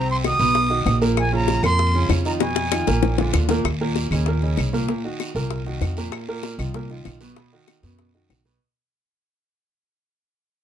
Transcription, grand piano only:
0.00 0.19 C3 medium
0.00 0.19 C4 medium
0.00 0.19 C5 medium
0.24 0.37 D#3 medium
0.24 0.37 D#4 medium
0.24 0.38 F#4 medium
0.40 0.65 B2 medium
0.40 0.65 B3 medium
0.40 0.65 B4 medium
0.70 0.96 D#3 medium
0.70 0.96 D#4 medium
0.70 0.96 F#4 medium
1.01 1.27 A#2 medium
1.01 1.27 A#3 medium
1.01 1.27 A#4 medium
1.33 1.58 C#3 medium
1.33 1.58 C#4 medium
1.33 1.58 F4 medium
1.63 1.89 A#2 medium
1.63 1.89 A#3 medium
1.63 1.89 A#4 medium
1.95 2.20 C#3 medium
1.95 2.20 C#4 medium
1.95 2.20 F4 medium
2.25 2.38 D#3 medium
2.25 2.38 D#4 medium
2.25 2.38 F4 medium
2.40 2.66 B2 medium
2.40 2.66 B3 medium
2.40 2.66 B4 medium
2.72 2.84 D#3 medium
2.72 2.85 D#4 medium
2.72 2.85 F4 medium
2.87 3.13 A#2 medium
2.87 3.13 A#3 medium
2.87 3.13 A#4 medium
3.19 3.44 D3 medium
3.19 3.44 D4 medium
3.19 3.44 F4 medium
3.50 3.62 A#2 medium
3.50 3.62 A#3 medium
3.50 3.63 A#4 medium
3.81 4.06 A#2 medium
3.81 4.06 A#3 medium
3.81 4.06 A#4 medium
4.12 4.24 C#3 medium
4.12 4.25 C#4 medium
4.12 4.25 D#4 medium
4.28 4.40 A#2 medium
4.28 4.40 A#3 medium
4.28 4.40 A#4 medium
4.43 4.68 C#3 medium
4.43 4.68 C#4 medium
4.43 4.68 D#4 medium
4.73 4.86 A#2 medium
4.73 4.86 A#3 medium
4.73 4.86 A#4 medium
4.88 5.01 A#2 medium
4.88 5.02 A#3 medium
4.88 5.02 A#4 medium
5.04 5.30 D#3 medium
5.04 5.30 D#4 medium
5.04 5.30 F#4 medium
5.35 5.60 A#2 medium
5.35 5.60 A#3 medium
5.35 5.61 A#4 medium
5.66 5.92 D#3 medium
5.66 5.92 D#4 medium
5.66 5.92 F#4 medium
5.98 6.23 A#2 medium
5.98 6.23 A#3 medium
5.98 6.23 A#4 medium
6.28 6.54 A#2 medium
6.28 6.54 A#3 medium
6.28 6.54 A#4 medium
6.59 6.71 D#3 medium
6.59 6.71 D#4 medium
6.59 6.72 F4 medium
6.75 6.87 A#2 medium
6.75 6.87 A#3 medium
6.75 6.88 A#4 medium
6.90 7.16 D#3 medium
6.90 7.16 D#4 medium
6.90 7.16 F4 medium
7.21 7.34 B2 medium
7.21 7.34 B3 medium
7.21 7.34 B4 medium
7.37 7.49 B2 medium
7.37 7.50 B3 medium
7.37 7.50 B4 medium
7.53 7.78 D#3 medium
7.53 7.78 D#4 medium
7.53 7.78 F#4 medium
7.84 8.09 B2 medium
7.84 8.09 B3 medium
7.84 8.09 B4 medium
8.15 8.40 D#3 medium
8.15 8.40 D#4 medium
8.15 8.40 F#4 medium
8.45 8.58 B2 medium
8.45 8.58 B3 medium
8.45 8.58 B4 medium

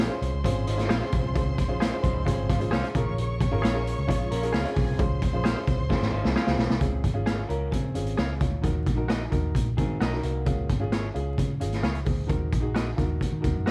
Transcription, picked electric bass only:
0.22 0.32 C2 loud
0.34 0.43 C#2 medium
0.45 0.65 G#1 loud
0.68 0.87 G#1 loud
0.91 1.01 A#1 loud
1.13 1.23 B1 medium
1.25 1.34 C2 medium
1.36 1.71 C#2 loud
1.71 1.90 A#1 medium
2.04 2.14 C2 loud
2.17 2.26 C#2 loud
2.27 2.46 G#1 medium
2.49 2.69 G#1 medium
2.73 2.82 C2 medium
2.96 3.05 A#1 loud
3.08 3.17 A1 medium
3.19 3.48 A#1 loud
3.53 3.62 G#1 medium
3.65 3.94 A#1 loud
3.99 4.09 C#2 medium
4.09 4.28 A#1 medium
4.31 4.51 A#1 medium
4.54 4.64 C#2 medium
4.77 4.87 B1 loud
4.89 4.98 C2 medium
4.99 5.29 C#2 loud
5.34 5.54 A#1 medium
5.67 5.77 C2 medium
5.80 5.89 C#2 medium
6.01 6.11 G#1 medium
6.13 6.23 G#1 medium
6.25 6.35 C2 medium
6.47 6.57 C#2 medium
6.58 6.68 B1 medium
6.70 6.80 C2 medium
6.81 7.01 C#2 loud
7.04 7.44 G#1 medium
7.49 7.69 C#2 medium
7.72 7.97 C#3 medium
7.95 8.15 G#1 medium
8.18 8.38 C#2 medium
8.41 8.61 D2 medium
8.63 8.84 D#2 medium
8.87 9.27 A#1 medium
9.32 9.52 D#2 medium
9.55 9.75 A#1 medium
9.78 9.98 D#3 medium
10.01 10.21 B1 medium
10.23 10.43 C2 medium
10.46 10.66 C#2 loud
10.69 11.09 G#1 medium
11.15 11.35 C#2 medium
11.38 11.62 C#3 medium
11.61 11.81 G#1 medium
11.83 12.03 C#2 medium
12.07 12.27 D2 medium
12.29 12.49 D#2 medium
12.53 12.92 A#1 loud
12.98 13.18 D#2 medium
13.32 13.42 D#3 medium
13.45 13.54 D#2 medium
13.56 13.65 F#2 medium

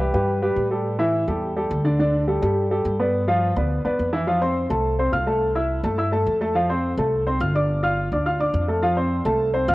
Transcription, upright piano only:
0.00 0.12 G3 medium
0.00 0.12 G4 medium
0.00 0.12 B4 medium
0.14 0.37 G3 medium
0.14 0.37 G4 medium
0.14 0.38 B4 medium
0.42 0.66 G3 medium
0.42 0.66 G4 medium
0.42 0.66 B4 medium
0.71 0.94 G3 medium
0.71 0.94 G4 medium
0.71 0.94 A4 medium
0.99 1.22 E3 medium
0.99 1.23 E4 medium
0.99 1.23 E5 medium
1.27 1.51 G3 medium
1.27 1.51 G4 medium
1.27 1.51 A4 medium
1.56 1.80 G3 medium
1.56 1.80 G4 medium
1.56 1.80 A4 medium
1.84 1.96 D3 medium
1.84 1.97 D4 medium
1.84 1.97 D5 medium
1.99 2.23 D3 medium
1.99 2.23 D4 medium
1.99 2.23 D5 medium
2.27 2.39 G3 medium
2.27 2.39 G4 medium
2.27 2.40 A4 medium
2.42 2.65 G3 medium
2.42 2.65 G4 medium
2.42 2.66 A4 medium
2.71 2.94 G3 medium
2.71 2.94 G4 medium
2.71 2.94 A4 medium
2.99 3.23 B3 medium
2.99 3.23 B4 medium
2.99 3.23 D5 medium
3.28 3.51 F3 medium
3.28 3.51 F4 medium
3.28 3.51 F5 medium
3.57 3.80 B3 medium
3.57 3.80 B4 medium
3.57 3.80 D5 medium
3.85 4.08 B3 medium
3.85 4.08 B4 medium
3.85 4.08 D5 medium
4.13 4.25 E3 medium
4.13 4.25 E4 medium
4.13 4.25 E5 medium
4.27 4.39 F3 medium
4.27 4.39 F4 medium
4.27 4.39 F5 medium
4.41 4.65 C4 medium
4.41 4.65 C5 medium
4.41 4.65 C6 medium
4.70 4.93 A3 medium
4.70 4.94 A4 medium
4.70 4.94 A5 medium
4.99 5.10 C4 medium
4.99 5.11 C5 medium
4.99 5.11 C6 medium
5.12 5.24 F4 medium
5.12 5.24 F5 medium
5.12 5.25 F6 medium
5.27 5.50 A3 medium
5.27 5.51 A4 medium
5.27 5.51 A5 medium
5.55 5.79 E4 medium
5.55 5.79 E5 medium
5.55 5.79 E6 medium
5.84 5.96 A3 medium
5.84 5.96 A4 medium
5.84 5.96 A5 medium
5.98 6.10 E4 medium
5.98 6.10 E5 medium
5.98 6.10 E6 medium
6.12 6.36 A3 medium
6.12 6.36 A4 medium
6.12 6.36 A5 medium
6.41 6.53 A3 medium
6.41 6.53 A4 medium
6.41 6.53 A5 medium
6.55 6.67 F3 medium
6.55 6.67 F4 medium
6.55 6.67 F5 medium
6.69 6.93 C4 medium
6.69 6.93 C5 medium
6.69 6.93 C6 medium
6.98 7.22 A3 medium
6.98 7.22 A4 medium
6.98 7.22 A5 medium
7.27 7.38 C4 medium
7.27 7.38 C5 medium
7.27 7.39 C6 medium
7.41 7.52 F4 medium
7.41 7.52 F5 medium
7.41 7.53 F6 medium
7.55 7.78 D4 medium
7.55 7.78 D5 medium
7.55 7.79 D6 medium
7.83 8.06 F4 medium
7.83 8.07 F5 medium
7.83 8.07 F6 medium
8.12 8.24 D4 medium
8.12 8.24 D5 medium
8.12 8.24 D6 medium
8.26 8.38 F4 medium
8.26 8.38 F5 medium
8.26 8.38 F6 medium
8.39 8.63 D4 medium
8.39 8.63 D5 medium
8.39 8.64 D6 medium
8.68 8.80 A3 medium
8.68 8.80 A4 medium
8.68 8.80 A5 medium
8.82 8.94 F3 medium
8.82 8.94 F4 medium
8.82 8.95 F5 medium
8.96 9.20 C4 medium
8.96 9.20 C5 medium
8.96 9.20 C6 medium
9.25 9.49 A3 medium
9.25 9.49 A4 medium
9.25 9.49 A5 medium
9.54 9.65 C4 medium
9.54 9.66 C5 medium
9.54 9.66 C6 medium
9.68 9.74 F4 medium
9.68 9.74 F5 medium
9.68 9.74 F6 medium

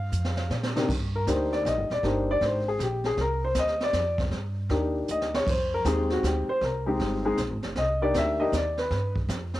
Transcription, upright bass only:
0.00 0.11 G2 medium
0.12 0.49 F2 medium
0.50 0.87 A#2 medium
0.88 1.26 G2 medium
1.27 1.64 D2 medium
1.65 1.77 A#1 medium
1.77 1.89 G1 medium
1.90 2.02 D#1 medium
2.03 2.40 G1 medium
2.41 2.78 G#1 medium
2.79 3.16 A#1 medium
3.17 3.54 C2 medium
3.55 3.92 D2 medium
3.93 4.31 F2 medium
4.31 4.69 G2 medium
4.70 5.07 D#2 medium
5.09 5.46 D2 medium
5.46 5.84 F2 medium
5.85 6.22 D#2 medium
6.23 6.46 D2 medium
6.48 muted upright bass stroke soft
6.61 6.99 C2 medium
6.99 7.37 G1 medium
7.37 7.51 A#1 medium
7.51 7.63 G#1 medium
7.64 7.75 F1 medium
7.76 8.13 C2 medium
8.14 8.52 D2 medium
8.52 8.90 D#2 medium
8.91 9.28 G2 medium
9.28 9.59 F2 medium

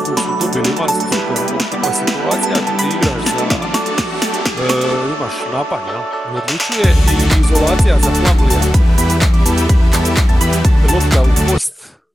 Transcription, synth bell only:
0.17 0.25 B5 medium
0.29 0.36 B5 medium
0.88 0.96 A5 medium
1.00 1.08 A5 medium
1.83 1.99 F#5 medium
2.43 2.91 A5 medium
3.74 3.90 D6 medium
4.70 4.85 D6 medium

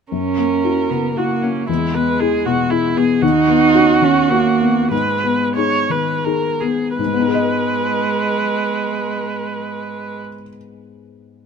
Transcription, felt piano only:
0.12 1.64 F#2 soft
0.37 0.80 A#3 soft
0.64 0.88 E4 soft
0.64 0.88 F#4 soft
0.90 1.32 C#3 soft
1.17 1.40 E4 soft
1.17 1.40 F#4 soft
1.43 1.69 A#3 soft
1.69 3.19 E2 soft
1.94 2.35 B3 soft
2.20 2.43 E4 soft
2.20 2.43 G#4 soft
2.45 2.86 B2 soft
2.70 2.93 E4 soft
2.70 2.94 G#4 soft
2.96 3.22 B3 soft
3.22 4.87 D#2 medium
3.48 3.92 B3 medium
3.74 3.99 C#4 medium
3.74 4.00 F#4 medium
4.02 4.48 D#3 soft
4.31 4.57 C#4 soft
4.31 4.58 F#4 soft
4.61 4.91 B3 soft
4.91 6.94 G#2 soft
5.23 5.76 B3 soft
5.57 5.87 D#4 soft
5.57 5.87 G#4 soft
5.90 6.46 D#3 soft
6.25 6.57 D#4 soft
6.25 6.58 G#4 soft
6.61 6.98 B3 soft
6.99 10.20 G#2 soft
7.06 10.28 G#3 soft
7.13 10.35 B3 soft
7.20 10.41 D#4 soft
7.27 10.48 G#4 soft
7.34 10.56 D#5 soft

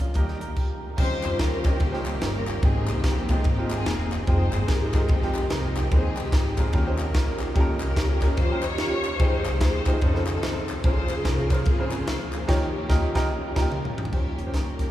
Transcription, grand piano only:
0.15 0.54 D#3 medium
0.15 0.51 A#3 medium
0.15 0.51 D#4 medium
0.15 0.51 G4 medium
0.15 0.51 A#4 medium
0.97 1.61 D#3 medium
0.97 1.37 C4 medium
0.97 1.37 C#4 medium
0.97 1.37 D#4 medium
0.97 1.37 F4 medium
0.97 1.37 G4 medium
1.64 1.79 C4 medium
1.64 1.79 C#4 medium
1.64 1.79 D#4 medium
1.64 1.80 F4 medium
1.64 1.80 G4 medium
1.92 2.38 C#4 medium
1.92 2.39 D#4 medium
1.92 2.39 F4 medium
1.92 2.39 G4 medium
1.92 2.38 C5 medium
2.62 3.26 G#2 medium
2.62 3.01 G#3 medium
2.62 3.02 A#3 medium
2.62 3.02 C4 medium
2.62 3.02 D#4 medium
2.62 3.02 G4 medium
3.30 3.44 G#3 medium
3.30 3.44 A#3 medium
3.30 3.44 C4 medium
3.30 3.44 D#4 medium
3.30 3.45 G4 medium
3.58 4.03 G#3 medium
3.58 4.03 A#3 medium
3.58 4.03 C4 medium
3.58 4.04 D#4 medium
3.58 4.04 F4 medium
4.27 4.66 G#3 medium
4.27 4.66 C4 medium
4.27 4.66 D#4 medium
4.27 4.66 F4 medium
4.27 4.67 G5 medium
4.94 5.08 G#3 medium
4.94 5.08 C4 medium
4.94 5.08 D#4 medium
4.94 5.09 F4 medium
4.94 5.09 G#4 medium
5.22 5.67 G#3 medium
5.22 5.67 C4 medium
5.22 5.68 D#4 medium
5.22 5.68 F4 medium
5.22 5.68 G4 medium
5.92 6.54 D#3 medium
5.92 6.30 G#3 medium
5.92 6.30 C4 medium
5.92 6.31 D#4 medium
5.92 6.31 G#4 medium
5.92 5.98 B4 medium
5.98 6.33 C5 medium
6.59 6.73 G#3 medium
6.59 6.73 C4 medium
6.59 6.72 D#4 medium
6.59 6.73 G#4 medium
6.59 6.73 A#4 medium
6.73 7.36 D#3 medium
6.73 6.83 C#4 medium
6.73 6.84 D#4 medium
6.73 6.84 F4 medium
6.73 6.84 G4 medium
6.73 6.84 A#4 medium
6.86 7.31 C#4 medium
6.86 7.31 D#4 medium
6.86 7.32 F4 medium
6.86 7.32 G4 medium
6.86 7.32 C5 medium
7.54 7.94 C#4 medium
7.54 7.94 D#4 medium
7.54 7.94 F4 medium
7.54 7.94 G4 medium
7.54 7.62 A4 medium
7.60 7.97 A#4 loud
8.22 8.36 C#4 medium
8.22 8.36 D#4 medium
8.22 8.37 F4 medium
8.22 8.37 G4 medium
8.22 8.37 C#5 medium
8.38 9.01 D#3 medium
8.50 8.96 C#4 medium
8.50 8.96 D#4 medium
8.50 8.96 F4 medium
8.50 8.96 G4 medium
8.50 8.96 A#4 medium
9.20 9.59 D#4 medium
9.20 9.59 F4 medium
9.20 9.59 G#4 medium
9.20 9.59 A#4 medium
9.20 9.59 G5 medium
9.87 10.01 D#4 medium
9.87 10.01 F4 medium
9.87 10.01 G4 medium
9.87 10.01 G#4 medium
9.87 10.01 C5 medium
10.02 10.12 C#4 medium
10.02 10.12 D#4 medium
10.02 10.12 F4 medium
10.02 10.13 A4 medium
10.02 10.13 C5 medium
10.14 10.60 C#3 medium
10.14 10.60 D#4 medium
10.14 10.60 F4 medium
10.14 10.61 A4 medium
10.14 10.61 C5 medium
10.84 11.47 A#2 medium
10.84 11.23 C#4 medium
10.84 11.23 F4 medium
10.84 11.23 G#4 medium
10.84 11.23 A#4 medium
10.84 11.23 C5 medium
11.51 11.65 C#4 medium
11.51 11.65 F4 medium
11.51 11.65 G#4 medium
11.51 11.66 A#4 medium
11.51 11.66 C5 medium
11.79 12.24 C#3 medium
11.79 12.24 F4 medium
11.79 12.24 G#4 medium
11.79 12.25 A#4 medium
11.79 12.25 C5 medium
12.47 12.65 D#3 loud
12.47 12.65 D#4 loud
12.47 12.65 F4 loud
12.47 12.66 G4 loud
12.47 12.66 A#4 loud
12.47 12.66 C#5 loud
12.89 13.06 D#4 medium
12.89 13.07 F4 loud
12.89 13.07 G4 loud
12.89 13.07 A#4 loud
12.89 13.07 D#5 medium
13.15 13.25 D#4 loud
13.15 13.25 F4 loud
13.15 13.26 G4 loud
13.15 13.26 A#4 loud
13.15 13.26 D#5 loud
13.55 13.66 D#4 loud
13.55 13.66 F4 medium
13.55 13.67 A#4 loud
13.61 13.69 G4 loud
14.12 14.76 D#3 soft
14.12 14.36 C#4 medium
14.12 14.36 F4 medium
14.12 14.37 G4 medium
14.12 14.37 C5 medium
14.45 14.80 C#4 medium
14.45 14.80 F4 medium
14.45 14.80 G4 medium
14.45 14.80 C5 medium

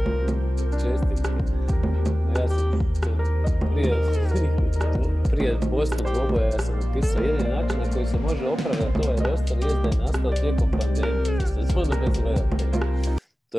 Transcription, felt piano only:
0.00 0.72 D4 medium
0.00 0.06 F4 medium
0.00 1.68 G4 medium
0.06 1.63 F4 soft
0.11 1.65 A#4 medium
0.72 1.88 D4 medium
1.68 1.90 G4 medium
1.73 1.93 A#4 medium
3.19 4.30 A#4 medium
3.44 4.84 D#5 medium
4.31 4.74 A#4 medium
4.76 5.43 A#4 medium
4.81 5.46 D5 medium
4.86 5.48 D#5 medium
6.05 7.61 C5 medium
7.45 8.33 D5 medium
7.63 8.32 C5 medium
8.87 10.47 C5 medium
9.20 10.77 D#5 medium
10.32 11.88 D5 medium
11.42 12.32 G4 medium
11.91 12.76 A#4 medium
12.33 13.18 G4 medium
12.73 13.18 F4 medium
12.78 13.18 A#4 medium
13.07 13.18 D#4 medium

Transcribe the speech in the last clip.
čestitke. Ja sam tu prije, prije Boston dvoboja ja sam napisao jedini način na koji se može opravdati ovaj roster jest da je nastao tijekom pandemije za sezonu bez gledatelja. To